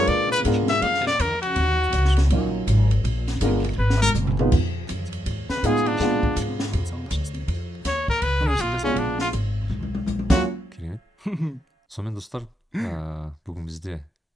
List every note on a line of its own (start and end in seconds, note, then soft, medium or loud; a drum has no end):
0.00 0.43 G#3 medium
0.00 0.43 D4 medium
0.00 0.43 F4 medium
0.00 0.43 A#4 medium
0.00 0.43 B4 medium
0.07 0.44 A#2 medium
0.07 0.32 D5 medium
0.07 kick soft
0.07 ride medium
0.32 0.40 B4 medium
0.45 0.81 G#2 medium
0.45 1.01 G#3 medium
0.45 1.01 B3 medium
0.45 1.01 D4 medium
0.45 1.01 F4 medium
0.45 1.01 A#4 medium
0.45 kick soft
0.45 hi-hat pedal medium
0.45 ride medium
0.68 0.84 E5 medium
0.68 snare soft
0.68 ride soft
0.82 1.18 F#2 medium
0.82 1.06 F5 medium
0.82 kick soft
0.82 ride medium
0.95 snare soft
1.07 1.22 D5 medium
1.07 snare soft
1.19 1.55 F2 medium
1.19 1.41 A#4 medium
1.19 kick soft
1.19 hi-hat pedal medium
1.19 ride medium
1.42 2.26 F#4 medium
1.42 ride soft
1.56 1.92 D#2 medium
1.56 kick soft
1.56 ride medium
1.93 2.29 C#2 medium
1.93 kick soft
1.93 hi-hat pedal medium
1.93 ride medium
2.05 snare soft
2.17 snare soft
2.17 ride soft
2.30 2.66 A#1 medium
2.30 2.87 F#3 soft
2.30 2.87 C#4 soft
2.30 2.87 D#4 soft
2.30 2.87 F4 soft
2.30 2.87 A#4 medium
2.30 kick soft
2.30 ride medium
2.67 3.03 G#1 medium
2.67 kick soft
2.67 hi-hat pedal soft
2.67 ride medium
2.91 ride soft
3.04 3.40 A#1 medium
3.04 kick soft
3.04 ride medium
3.28 snare soft
3.28 ride soft
3.41 3.77 G1 medium
3.41 3.62 G#3 medium
3.41 3.63 B3 medium
3.41 3.63 D4 medium
3.41 3.63 F4 medium
3.41 3.63 A#4 medium
3.41 kick soft
3.41 hi-hat pedal medium
3.41 ride medium
3.64 ride soft
3.78 4.14 G#1 medium
3.78 4.00 B4 medium
3.90 snare soft
4.02 4.10 A#4 medium
4.02 high tom medium
4.15 4.51 F#1 medium
4.15 floor tom medium
4.15 hi-hat pedal medium
4.27 floor tom medium
4.39 4.51 G#3 medium
4.39 4.52 B3 medium
4.39 4.52 D#4 medium
4.39 4.52 F4 medium
4.39 4.52 B4 medium
4.39 floor tom medium
4.52 4.88 F2 medium
4.52 kick medium
4.52 crash medium
4.89 5.25 F#2 medium
4.89 kick soft
4.89 hi-hat pedal soft
4.89 ride medium
5.13 ride soft
5.26 5.48 G#2 medium
5.26 kick soft
5.26 ride medium
5.49 5.68 B4 medium
5.49 muted upright bass stroke soft
5.49 snare soft
5.63 5.99 A2 medium
5.63 5.99 G#3 medium
5.63 5.99 B3 medium
5.63 6.01 D#4 medium
5.63 6.00 F4 medium
5.63 5.89 G#4 medium
5.63 kick soft
5.63 hi-hat pedal soft
5.63 ride medium
5.86 6.38 D4 medium
5.86 ride soft
6.00 6.36 A#2 medium
6.00 7.03 G#3 medium
6.00 7.03 B3 medium
6.00 7.03 D4 medium
6.00 7.04 F4 medium
6.00 kick soft
6.00 snare soft
6.00 ride soft
6.23 kick soft
6.37 6.73 G#2 medium
6.37 kick soft
6.37 hi-hat pedal medium
6.37 ride medium
6.60 snare medium
6.73 7.10 F2 medium
6.73 kick soft
6.73 ride soft
7.11 7.47 D2 medium
7.11 kick soft
7.11 hi-hat pedal soft
7.11 ride medium
7.34 ride soft
7.48 7.84 F2 medium
7.48 kick soft
7.48 ride soft
7.85 8.21 D#2 medium
7.85 8.08 C#5 medium
7.85 kick soft
7.85 snare soft
7.85 hi-hat pedal medium
7.85 ride medium
8.08 8.24 A#4 medium
8.08 kick soft
8.22 8.58 C#2 medium
8.22 8.49 B4 medium
8.22 kick soft
8.22 ride medium
8.47 8.62 G#4 medium
8.59 8.95 B1 medium
8.59 8.83 F4 medium
8.59 kick soft
8.59 hi-hat pedal soft
8.59 ride medium
8.83 9.31 G#3 medium
8.83 9.31 B3 soft
8.83 9.00 C#4 medium
8.83 9.31 D4 soft
8.83 9.31 F4 medium
8.96 9.32 A#1 medium
8.96 9.20 D4 medium
8.96 kick soft
8.96 ride soft
9.19 9.29 F4 medium
9.19 snare soft
9.33 9.69 G#1 medium
9.33 kick soft
9.33 hi-hat pedal soft
9.33 ride medium
9.70 10.06 B1 medium
9.70 high tom soft
9.83 high tom soft
9.95 high tom medium
10.06 10.29 A#1 medium
10.06 hi-hat pedal soft
10.06 high tom medium
10.19 high tom medium
10.30 10.43 D#2 medium
10.30 10.42 F#3 medium
10.30 10.43 A#3 medium
10.30 10.43 C#4 soft
10.30 10.43 F4 medium
10.30 10.43 F#4 medium
10.30 kick medium
10.30 snare medium
10.30 crash medium